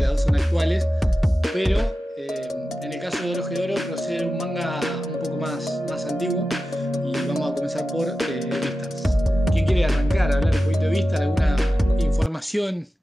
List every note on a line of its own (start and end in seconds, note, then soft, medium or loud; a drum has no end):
0.00 0.19 D#1 loud
0.00 0.16 C#5 medium
0.18 0.28 F#1 loud
0.18 0.57 C#5 medium
0.18 closed hi-hat medium
0.28 0.99 D#2 loud
0.28 kick medium
0.39 snare loud
0.39 open hi-hat medium
0.60 0.79 D#5 loud
0.60 closed hi-hat loud
0.81 1.01 C#5 medium
0.81 closed hi-hat medium
1.02 1.22 D#1 loud
1.02 1.42 D#5 medium
1.02 kick loud
1.02 closed hi-hat medium
1.13 closed hi-hat medium
1.23 1.43 D#2 loud
1.23 kick loud
1.23 open hi-hat soft
1.44 1.74 A#4 medium
1.44 snare loud
1.44 closed hi-hat medium
1.65 1.86 D#1 loud
1.65 kick medium
1.65 closed hi-hat medium
1.76 2.26 C#5 medium
1.76 snare medium
2.29 12.26 C#3 medium
2.29 9.01 F3 medium
2.29 12.26 A#3 medium
2.29 9.01 F4 medium
2.29 2.48 D#5 loud
2.29 closed hi-hat medium
2.36 closed hi-hat medium
2.43 closed hi-hat soft
2.50 2.69 C#5 medium
2.50 closed hi-hat medium
2.71 3.11 F5 medium
2.71 closed hi-hat medium
2.82 closed hi-hat medium
2.92 closed hi-hat medium
3.13 snare loud
3.13 closed hi-hat medium
3.34 3.54 C#5 medium
3.34 closed hi-hat medium
3.56 3.95 C#5 medium
3.56 closed hi-hat medium
3.77 snare medium
3.77 open hi-hat medium
3.98 4.17 D#5 loud
3.98 closed hi-hat loud
4.19 4.39 C#5 medium
4.19 closed hi-hat medium
4.40 4.80 F5 medium
4.40 closed hi-hat medium
4.61 closed hi-hat medium
4.82 5.12 A#4 medium
4.82 snare loud
4.82 closed hi-hat medium
5.03 closed hi-hat medium
5.14 5.64 C#5 medium
5.25 closed hi-hat medium
5.46 open hi-hat medium
5.67 5.86 D#5 loud
5.67 closed hi-hat loud
5.88 6.08 C#5 medium
5.88 closed hi-hat medium
6.09 6.49 F5 medium
6.09 closed hi-hat medium
6.20 closed hi-hat medium
6.30 closed hi-hat medium
6.51 snare loud
6.51 closed hi-hat medium
6.72 6.92 C#5 medium
6.72 closed hi-hat medium
6.94 7.33 C#5 medium
6.94 closed hi-hat medium
7.15 snare loud
7.15 open hi-hat medium
7.36 7.55 D#5 loud
7.36 closed hi-hat loud
7.57 7.77 C#5 medium
7.57 closed hi-hat medium
7.78 8.18 F5 medium
7.78 closed hi-hat medium
7.89 closed hi-hat medium
7.99 open hi-hat soft
8.20 8.50 A#4 medium
8.20 snare loud
8.20 closed hi-hat medium
8.42 closed hi-hat medium
8.52 9.02 C#5 medium
8.52 snare medium
8.63 snare medium
8.63 closed hi-hat medium
8.84 closed hi-hat medium
8.91 closed hi-hat medium
8.98 closed hi-hat medium
9.05 9.25 F#1 loud
9.05 12.26 F#3 medium
9.05 12.26 F#4 medium
9.05 9.24 D#5 loud
9.05 kick loud
9.05 closed hi-hat medium
9.12 closed hi-hat medium
9.19 closed hi-hat soft
9.26 9.46 F#1 loud
9.26 9.46 C#5 medium
9.26 closed hi-hat medium
9.47 9.67 F#2 loud
9.47 9.87 D#5 medium
9.47 kick loud
9.47 closed hi-hat medium
9.58 closed hi-hat medium
9.68 10.09 F#1 loud
9.68 kick loud
9.68 closed hi-hat medium
9.89 snare loud
9.89 closed hi-hat medium
10.10 10.41 F#1 loud
10.10 10.30 C#5 medium
10.10 kick medium
10.10 closed hi-hat medium
10.32 10.71 C#5 medium
10.32 closed hi-hat medium
10.42 11.34 F#2 loud
10.42 kick medium
10.53 snare medium
10.53 open hi-hat medium
10.74 10.94 D#5 loud
10.74 closed hi-hat medium
10.95 11.14 C#5 medium
10.95 closed hi-hat medium
11.16 11.56 F#5 medium
11.16 closed hi-hat medium
11.37 11.78 F#1 loud
11.37 kick loud
11.37 closed hi-hat medium
11.58 11.88 A#4 medium
11.58 snare loud
11.58 closed hi-hat medium
11.79 12.02 F#1 loud
11.79 kick medium
11.79 closed hi-hat medium
11.90 12.26 C#5 medium
12.01 12.21 F1 loud
12.01 closed hi-hat medium
12.22 12.26 F#1 loud
12.22 kick loud
12.22 open hi-hat medium